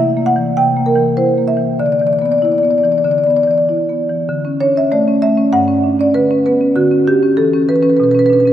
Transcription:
Already playing: C3 E4 E5
0.17 A#3
0.26 F#5
0.36 E3
0.57 C3 G5
0.77 A#3
0.86 A#4
0.95 E3
1.17 E4 C5
1.38 A#3
1.48 E5
1.57 E3
1.79 D3 D5
1.86 D5
1.92 D5
1.99 E3 D5
2.07 D5
2.13 D5
2.19 B3 D5
2.26 D5
2.32 D5
2.38 E4 D5
2.45 D5
2.52 D5
2.58 D5
2.63 B3 D5
2.71 D5
2.78 D5
2.84 E3 D5
2.92 D5
2.98 D5
3.04 D3 D5
3.11 D5
3.18 D5
3.24 B3 D5
3.30 D5
3.36 D5
3.43 D5
3.48 E3 D5
3.58 D5
3.69 E4
3.89 B3
4.09 E3
4.29 D3
4.45 C#4
4.60 D4 C#5
4.76 C#4 E5
4.92 A3 D5
5.08 C#4
5.22 A3 E5
5.38 C#4
5.53 G2 F#5
5.68 C#4
5.84 D4
5.99 C#4 D5
6.14 D3 B4
6.31 C#4
6.46 B3 B4
6.61 C#4
6.76 D3 F#4
6.91 C#4
7.07 D4 G4
7.23 C#4
7.37 E3 A4
7.54 C#4
7.69 E3 B4
7.76 B4
7.83 C#4 B4
7.89 B4
7.97 B2 B4
8.04 B4
8.11 C#4 B4
8.19 B4
8.26 D4 B4
8.33 B4
8.40 B4
8.45 C#4 B4

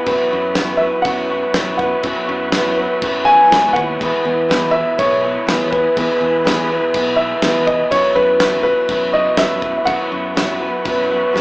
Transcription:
Already playing: F#5
0.06 F#2 F#3 B3 E4 F#4 B4, kick, crash
0.31 F#2 B3 E4 F#4
0.55 F#3 B3 E4 F#4 B4, snare, crash
0.77 F#4 B4 E5
0.82 B3 E4
1.02 F#2 F#3 F#5, kick, crash
1.06 B3 E4 F#4 B4
1.30 F#3 B3 E4 F#4
1.54 F#2 F#3 B3 E4 B4, snare, crash
1.58 F#4
1.77 E4 F#4 B4 F#5, kick
1.82 B3
2.03 F#2 F#3 B3 E4 F#4 B4, kick, crash
2.27 F#2 B3 E4 F#4
2.52 F#3 B3 E4 F#4 B4, snare, crash
2.77 B3 E4 F#4 B4
3.01 F#2 F#3 B3 E4 F#4 B4, kick, crash
3.25 B3 E4 F#4 G#5
3.29 F#3
3.51 C#2 F#3 B3 E4 F#4 B4, snare, crash
3.73 D#2 E4 F#4 B4 F#5, kick
3.78 B3
3.99 E2 B2 E3 G#3 B3 E4 G#4 B4, kick, crash
4.03 G#4
4.25 E2 E3 B3 E4 G#4
4.48 E2 B2 E3 G#3 B3 E4 G#4 B4, snare, crash
4.71 G#4 B4 E5
4.76 E3 B3 E4
4.98 B1 E3 G#3 B3 E4 G#4 B4 C#5, kick, crash
5.24 E2 B2 E3 B3 E4 G#4
5.47 E2 E3 G#3 B3 E4 G#4 B4, snare, crash
5.63 C#5
5.70 B3 E4 G#4 B4, kick
5.75 E3
5.96 E2 B2 E3 G#3 B3 E4 G#4 B4, kick, crash
6.21 E2 E3 B3 E4 G#4
6.45 E2 B2 E3 G#3 B3 E4 G#4 B4, snare, crash
6.70 E3 B3 E4 G#4 B4
6.94 B1 E3 G#3 B3 E4 G#4 B4, kick, crash
7.16 E3 B3 E4 G#4 E5
7.20 E2 B2
7.42 E2 E3 G#3 B3 E4 G#4 B4, snare, crash
7.67 E3 B3 E4 G#4 B4 D#5, kick
7.91 F#2 F#3 B3 E4 F#4 B4 C#5, kick, crash
8.16 F#2 B3 E4 F#4 B4
8.39 F#3 B3 E4 F#4 B4, snare, crash
8.63 B3 E4 F#4 B4
8.88 F#2 F#3 B3 E4 F#4 B4, kick, crash
9.13 F#3 B3 E4 F#4 D#5
9.37 F#2 F#3 B3 E4 F#4 B4 E5, snare, crash
9.59 F#4 B4, kick
9.63 B3 E4
9.77 E5
9.85 F#2 F#3 B3 E4 F#4 B4 F#5, kick, crash
10.12 F#2 B3 E4 F#4
10.36 F#3 B3 E4 F#4 B4, snare, crash
10.59 B3 E4 F#4 B4
10.85 F#2 F#3 B3 E4 F#4 B4, kick, crash
11.10 F#3 B3 E4 F#4
11.34 F#2 F#3 B3 E4 F#4 B4, snare

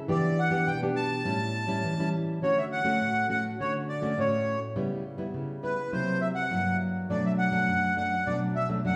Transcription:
0.08 E3 B3 D4 G4 D5
0.39 F#5
0.50 B3 D4 G4
0.67 B2 G5
0.82 B3 D4 G4
0.96 A5
1.25 A2 G3 C#4 E4
1.68 G3 C#4 E4
1.84 E3
1.99 G3 C#4 E4
2.42 D3 A3 C#4 F#4 C#5
2.58 E5
2.72 F#5
2.85 A3 C#4 F#4
3.01 A2
3.29 A3 C#4 F#4 F#5
3.60 D3 A3 C#4 F#4 C#5
3.89 D5
4.02 A3 C#4 F#4
4.17 A2 A3 C#4 F#4 C#5
4.76 C#3 G3 B3 E4
5.18 G3 B3 E4
5.34 C#3
5.63 G3 B3 E4 B4
5.93 C3 F#3 A#3 E4 C5
6.21 E5
6.35 F#5
6.51 G2 F#3 A#3 E4
7.10 B2 F#3 A3 D4 D5
7.26 E5
7.38 F#5
7.52 F#3 A3 D4
7.68 F#2
7.97 F#3 A3 D4 F#5
8.27 B2 F#3 A3 D4 D5
8.56 E5
8.69 F#3 A3 D4
8.85 F#2 F#3 A3 D4 F#5

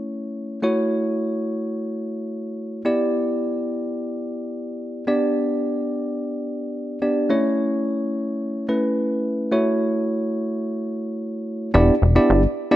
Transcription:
Already playing: A3 C#4 E4 C#5
0.63 A3 E4 F#4 C#5
2.85 B3 E4 G4 D5
5.07 B3 D4 G4 D5
7.02 B3 D4 G4 D5
7.29 A3 C#4 E4 C#5
8.69 A3 C#4 E4 B4
9.52 A3 E4 F#4 C#5
11.74 E1 B3 D4 E4 G4 D5
12.02 E1
12.16 B3 D4 E4 G4 D5
12.30 G1
12.71 B3 D4 E4 G4 D5

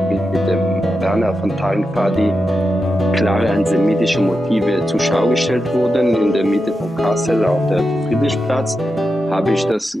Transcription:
Already playing: G2 F#3 B3 E4
0.17 G2
0.35 F#3 B3 E4
0.83 F#2 E3 A#3 C#4
1.00 E3 A#3 C#4
1.49 C#3 E3 A#3 C#4
1.96 F#3 B3 D4
2.15 F#2
2.48 F#3 B3 D4
2.82 F#2
3.00 F#3 B3 D4
3.48 E3 B3 D4 G#4
3.66 B3 D4 G#4
4.14 B2 B3 D4 G#4
4.61 B3 D4 G#4
4.81 E3
4.98 B3 D4 G#4
5.13 B3 D4 G#4
5.47 B2
5.65 B3 D4 G#4
6.13 A3 C#4 E4 G#4
6.45 C#4 E4 G#4
6.80 E3
6.98 C#4 E4 G#4
7.27 A3 E4 F#4
7.47 D3
7.78 A3 E4 F#4
8.13 A2
8.30 A3 E4 F#4
8.79 E3 B3 D4 G4
8.97 B3 D4 G4
9.45 B2 B3 D4 G4

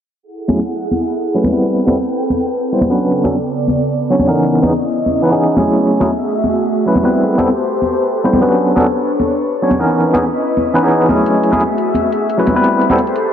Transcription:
0.23 E4 G#4 A4 F#5
0.48 F#3 A3 C#4 E4 G#4, high conga
0.91 high conga
1.34 F#3 A3 C#4 E4 B4
1.44 high conga
1.52 G3 B3 C4 E4 B4
1.61 C4 B4 G5
1.86 G3 B3 C4 E4 A4, high conga
2.30 high conga
2.72 G3 B3 C4 E4 C5
2.81 high conga
2.89 F#3 B3 C#4 D4 B4
2.99 C#3 B3 D5
3.24 F#3 B3 C#4 D4 A4, high conga
3.68 high conga
4.10 F#3 B3 C#4 D4 C#5
4.19 high conga
4.27 E3 B3 C#4 D#4 A#4
4.37 C#4 E4 D#5
4.62 E3 B3 C#4 D#4 G#4, high conga
5.06 high conga
5.22 E3 B3 C#4 D#4 B4
5.31 E3 B3 C#4 D#4 G#4
5.55 F#3 A3 C#4 E4 G#4, high conga
5.74 A3 F#4 G#4 E5
6.00 F#3 A3 C#4 E4 G#4, high conga
6.44 high conga
6.86 F#3 A3 C#4 E4 B4
6.95 high conga
7.03 G3 B3 C4 E4 B4
7.12 G4 A4 B4 C5
7.38 G3 B3 C4 E4 A4, high conga
7.82 high conga
8.24 G3 B3 C4 E4 C5
8.33 high conga
8.41 F#3 B3 C#4 D4 B4
8.50 D4 C#5
8.76 F#3 B3 C#4 D4 A4, high conga
9.20 high conga
9.62 F#3 B3 C#4 D4 C#5
9.71 high conga
9.79 E3 B3 C#4 D#4 A#4
9.88 C#4 E4 B4 D#5
10.13 E3 B3 C#4 D#4 G#4, high conga
10.57 high conga
10.74 E3 B3 C#4 D#4 B4
10.82 E3 B3 C#4 D#4 G#4
11.08 F#3 A3 C#4 E4 G#4, high conga
11.26 A3 F#4 G#4 E5, closed hi-hat
11.43 closed hi-hat
11.52 F#3 A3 C#4 E4 G#4, high conga
11.61 closed hi-hat
11.78 closed hi-hat
11.94 closed hi-hat, high conga
12.12 closed hi-hat
12.30 closed hi-hat
12.38 F#3 A3 C#4 E4 B4
12.47 closed hi-hat, high conga
12.55 G3 B3 C4 E4 B4
12.64 G4 A4 B4 C5, closed hi-hat
12.81 closed hi-hat
12.89 G3 B3 C4 E4 A4, high conga
12.98 closed hi-hat
13.07 closed hi-hat
13.16 closed hi-hat

